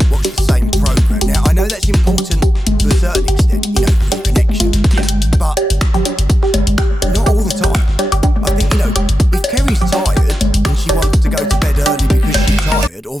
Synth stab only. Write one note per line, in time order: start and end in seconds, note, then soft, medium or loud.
0.25 0.32 G3 medium
0.25 0.32 D4 medium
0.25 0.32 G4 loud
0.49 0.56 G3 medium
0.49 0.56 D4 medium
0.49 0.56 G4 medium
2.18 2.26 G3 loud
2.18 2.26 D4 medium
2.18 2.26 G4 loud
3.15 3.22 G3 medium
3.15 3.22 D4 medium
3.15 3.22 G4 loud
4.12 4.19 G3 medium
4.12 4.19 D4 medium
4.12 4.19 G4 loud
4.36 4.43 G3 medium
4.36 4.43 D4 medium
4.36 4.43 G4 medium
4.97 5.04 G3 medium
4.97 5.04 D4 medium
4.97 5.04 G4 loud
6.05 6.13 G3 loud
6.05 6.13 D4 medium
6.05 6.13 G4 loud
7.02 7.09 G3 medium
7.02 7.09 D4 medium
7.02 7.09 G4 loud
7.99 8.06 G3 medium
7.99 8.06 D4 medium
7.99 8.06 G4 loud
8.23 8.30 G3 medium
8.23 8.30 D4 medium
8.23 8.30 G4 medium
9.92 10.00 G3 loud
9.92 10.00 D4 medium
9.92 10.00 G4 loud
10.89 10.97 G3 medium
10.89 10.97 D4 medium
10.89 10.97 G4 loud
11.86 11.93 G3 medium
11.86 11.93 D4 medium
11.86 11.93 G4 loud
12.10 12.18 G3 medium
12.10 12.18 D4 medium
12.10 12.18 G4 medium